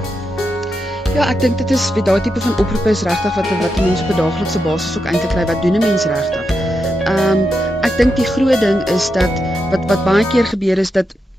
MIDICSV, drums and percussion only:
0, 0, Header, 1, 2, 480
1, 0, Start_track
1, 0, Tempo, 679502
1, 745, Time_signature, 4, 2, 24, 8
1, 7427, End_track
2, 0, Start_track
2, 0, Title_t, "Drums"
2, 31, Note_on_c, 9, 42, 49
2, 101, Note_off_c, 9, 42, 0
2, 272, Note_on_c, 9, 42, 54
2, 342, Note_off_c, 9, 42, 0
2, 511, Note_on_c, 9, 42, 41
2, 582, Note_off_c, 9, 42, 0
2, 745, Note_on_c, 9, 42, 63
2, 747, Note_on_c, 9, 36, 88
2, 816, Note_off_c, 9, 42, 0
2, 818, Note_off_c, 9, 36, 0
2, 987, Note_on_c, 9, 42, 47
2, 1058, Note_off_c, 9, 42, 0
2, 1225, Note_on_c, 9, 42, 62
2, 1295, Note_off_c, 9, 42, 0
2, 1464, Note_on_c, 9, 42, 43
2, 1534, Note_off_c, 9, 42, 0
2, 1703, Note_on_c, 9, 42, 66
2, 1773, Note_off_c, 9, 42, 0
2, 1824, Note_on_c, 9, 36, 61
2, 1895, Note_off_c, 9, 36, 0
2, 1943, Note_on_c, 9, 42, 50
2, 2014, Note_off_c, 9, 42, 0
2, 2185, Note_on_c, 9, 42, 69
2, 2256, Note_off_c, 9, 42, 0
2, 2424, Note_on_c, 9, 38, 38
2, 2494, Note_off_c, 9, 38, 0
2, 2544, Note_on_c, 9, 38, 57
2, 2615, Note_off_c, 9, 38, 0
2, 2665, Note_on_c, 9, 36, 94
2, 2665, Note_on_c, 9, 49, 74
2, 2735, Note_off_c, 9, 49, 0
2, 2736, Note_off_c, 9, 36, 0
2, 2904, Note_on_c, 9, 42, 43
2, 2975, Note_off_c, 9, 42, 0
2, 3144, Note_on_c, 9, 42, 54
2, 3215, Note_off_c, 9, 42, 0
2, 3386, Note_on_c, 9, 42, 44
2, 3456, Note_off_c, 9, 42, 0
2, 3626, Note_on_c, 9, 42, 63
2, 3696, Note_off_c, 9, 42, 0
2, 3745, Note_on_c, 9, 36, 66
2, 3816, Note_off_c, 9, 36, 0
2, 3866, Note_on_c, 9, 42, 45
2, 3937, Note_off_c, 9, 42, 0
2, 4106, Note_on_c, 9, 42, 61
2, 4176, Note_off_c, 9, 42, 0
2, 4347, Note_on_c, 9, 42, 40
2, 4417, Note_off_c, 9, 42, 0
2, 4586, Note_on_c, 9, 36, 90
2, 4587, Note_on_c, 9, 42, 64
2, 4657, Note_off_c, 9, 36, 0
2, 4657, Note_off_c, 9, 42, 0
2, 4828, Note_on_c, 9, 42, 47
2, 4899, Note_off_c, 9, 42, 0
2, 5066, Note_on_c, 9, 42, 63
2, 5137, Note_off_c, 9, 42, 0
2, 5308, Note_on_c, 9, 42, 47
2, 5378, Note_off_c, 9, 42, 0
2, 5547, Note_on_c, 9, 42, 68
2, 5618, Note_off_c, 9, 42, 0
2, 5667, Note_on_c, 9, 36, 72
2, 5737, Note_off_c, 9, 36, 0
2, 5786, Note_on_c, 9, 42, 53
2, 5857, Note_off_c, 9, 42, 0
2, 6025, Note_on_c, 9, 42, 66
2, 6096, Note_off_c, 9, 42, 0
2, 6263, Note_on_c, 9, 42, 51
2, 6334, Note_off_c, 9, 42, 0
2, 6503, Note_on_c, 9, 42, 77
2, 6504, Note_on_c, 9, 36, 94
2, 6573, Note_off_c, 9, 42, 0
2, 6574, Note_off_c, 9, 36, 0
2, 6745, Note_on_c, 9, 42, 48
2, 6816, Note_off_c, 9, 42, 0
2, 6984, Note_on_c, 9, 42, 59
2, 7054, Note_off_c, 9, 42, 0
2, 7221, Note_on_c, 9, 42, 50
2, 7292, Note_off_c, 9, 42, 0
2, 7427, End_track
0, 0, End_of_file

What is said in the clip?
Ja, ek dink dit is wie daai tipe van oproepe is regtig wat wat mense op 'n daaglikse basis ook eintlik kry. Wat doen 'n mens regtig? Ehm um, ek dink die groot ding is dat wat wat baie keer gebeur is dat